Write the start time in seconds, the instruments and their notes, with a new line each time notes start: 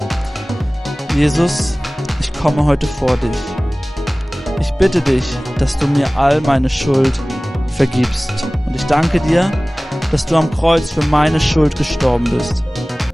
Already playing: violin section C#4 A#4 C#5 F#5
0.00 reed electric piano A#3 B3 C#4 F#4
0.11 analog synth bass G#1, kick, cross-stick, clap
0.36 analog synth bass G#2, cross-stick, open hi-hat
0.49 analog synth bass G#2, reed electric piano A#3 B3 C#4 F#4, closed hi-hat
0.60 analog synth bass C#2, violin section D#4, kick
0.74 closed hi-hat
0.84 analog synth bass C#3, reed electric piano G#3 B3 D#4 F#4, horn section B3 B4, open hi-hat
0.99 analog synth bass C#3, closed hi-hat
1.10 analog synth bass C#2, kick, cross-stick, clap
1.23 reed electric piano G#3 B3 D#4 F#4, kick, closed hi-hat
1.35 analog synth bass C#3, horn section G#3 G#4, open hi-hat
1.48 analog synth bass C#3, closed hi-hat
1.59 analog synth bass C#2, reed electric piano G#3 B3 D#4 F#4, kick
1.74 closed hi-hat
1.84 analog synth bass C#3, cross-stick, clap, open hi-hat
1.97 analog synth bass C#3, reed electric piano G#3 B3 D#4 F#4, closed hi-hat
2.09 analog synth bass C#2, kick, clap
2.34 analog synth bass C#3, open hi-hat
2.47 analog synth bass C#3, reed electric piano G#3 B3 D#4 F#4, closed hi-hat
2.59 analog synth bass F#2, violin section A#4 D#5 G#5, kick
2.83 analog synth bass F#1, reed electric piano A#3 D#4 E4 G#4, open hi-hat
2.97 analog synth bass F#1, closed hi-hat
3.08 analog synth bass F#2, kick, cross-stick, clap
3.22 reed electric piano A#3 D#4 E4 G#4, closed hi-hat
3.33 analog synth bass F#1, horn section F#3 F#4, open hi-hat
3.47 analog synth bass F#1, closed hi-hat
3.58 analog synth bass F#2, reed electric piano A#3 D#4 E4 G#4, kick
3.72 closed hi-hat
3.83 analog synth bass F#1, open hi-hat
3.96 analog synth bass F#1, reed electric piano A#3 D#4 E4 G#4, closed hi-hat
4.08 analog synth bass F#2, kick, cross-stick, clap
4.32 analog synth bass F#1, cross-stick, open hi-hat
4.46 analog synth bass F#1, reed electric piano A#3 D#4 E4 G#4, closed hi-hat
4.57 analog synth bass B1, violin section C#4 A#4, kick
4.82 analog synth bass B2, reed electric piano A#3 C#4 D#4 F#4, open hi-hat
4.96 analog synth bass B2, horn section D#3 D#4, closed hi-hat
5.07 analog synth bass B1, kick, cross-stick, clap
5.20 reed electric piano A#3 C#4 D#4 F#4, kick, closed hi-hat
5.32 analog synth bass B2, horn section G#3 G#4, open hi-hat
5.45 analog synth bass B2, closed hi-hat
5.56 analog synth bass B1, reed electric piano A#3 C#4 D#4 F#4, kick
5.70 closed hi-hat
5.81 analog synth bass B2, cross-stick, clap, open hi-hat
5.95 analog synth bass B2, reed electric piano A#3 C#4 D#4 F#4, closed hi-hat
6.06 analog synth bass B1, kick, clap
6.31 analog synth bass B2, open hi-hat
6.44 analog synth bass B2, reed electric piano A#3 C#4 D#4 F#4, closed hi-hat
6.56 analog synth bass G#1, violin section C#4 C#5 F#5, kick
6.80 analog synth bass G#2, reed electric piano A#3 B3 C#4 F#4, open hi-hat
6.94 analog synth bass G#2, closed hi-hat
7.05 analog synth bass G#1, kick, cross-stick, clap
7.18 reed electric piano A#3 B3 C#4 F#4, closed hi-hat
7.30 analog synth bass G#2, horn section F#3 F#4, open hi-hat
7.43 analog synth bass G#2, closed hi-hat
7.54 analog synth bass G#1, reed electric piano A#3 B3 C#4 F#4, kick
7.68 closed hi-hat
7.79 analog synth bass G#2, open hi-hat
7.93 analog synth bass G#2, reed electric piano A#3 B3 C#4 F#4, closed hi-hat
8.04 analog synth bass G#1, kick, cross-stick, clap
8.29 analog synth bass G#2, cross-stick, open hi-hat
8.42 analog synth bass G#2, reed electric piano A#3 B3 C#4 F#4, closed hi-hat
8.54 analog synth bass C#2, violin section D#4, kick
8.78 analog synth bass C#3, reed electric piano G#3 B3 D#4 F#4, horn section B3 B4, open hi-hat
8.92 analog synth bass C#3, closed hi-hat
9.03 analog synth bass C#2, kick, cross-stick, clap
9.16 reed electric piano G#3 B3 D#4 F#4, kick, closed hi-hat
9.28 analog synth bass C#3, horn section G#3 G#4, open hi-hat
9.42 analog synth bass C#3, closed hi-hat
9.52 analog synth bass C#2, reed electric piano G#3 B3 D#4 F#4, kick, cross-stick
9.67 closed hi-hat
9.78 analog synth bass C#3, cross-stick, clap, open hi-hat
9.91 analog synth bass C#3, reed electric piano G#3 B3 D#4 F#4, closed hi-hat
10.03 analog synth bass C#2, kick, clap
10.16 closed hi-hat
10.27 analog synth bass C#3, open hi-hat
10.41 analog synth bass C#3, reed electric piano G#3 B3 D#4 F#4, closed hi-hat
10.52 analog synth bass F#2, violin section A#4 D#5 G#5, kick
10.77 analog synth bass F#1, reed electric piano A#3 D#4 E4 G#4, open hi-hat
10.91 analog synth bass F#1, closed hi-hat
11.02 analog synth bass F#2, kick, cross-stick, clap
11.15 reed electric piano A#3 D#4 E4 G#4, closed hi-hat
11.26 analog synth bass F#1, horn section F#3 F#4, open hi-hat
11.41 analog synth bass F#1, closed hi-hat
11.51 analog synth bass F#2, reed electric piano A#3 D#4 E4 G#4, kick
11.65 closed hi-hat
11.76 analog synth bass F#1, open hi-hat
11.89 analog synth bass F#1, reed electric piano A#3 D#4 E4 G#4, closed hi-hat
12.01 analog synth bass F#2, kick, cross-stick, clap
12.26 analog synth bass F#1, cross-stick, open hi-hat
12.39 analog synth bass F#1, reed electric piano A#3 D#4 E4 G#4, closed hi-hat
12.51 analog synth bass B1, violin section C#4, kick
12.75 analog synth bass B2, reed electric piano A#3 C#4 D#4 F#4, open hi-hat
12.89 analog synth bass B2, horn section D#3 D#4, closed hi-hat
13.00 analog synth bass B1, kick, cross-stick, clap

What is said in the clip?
Jesus, ich komme heute vor dich. Ich bitte dich, dass du mir all meine Schuld vergibst. Und ich danke dir, dass du am Kreuz für meine Schuld gestorben bist.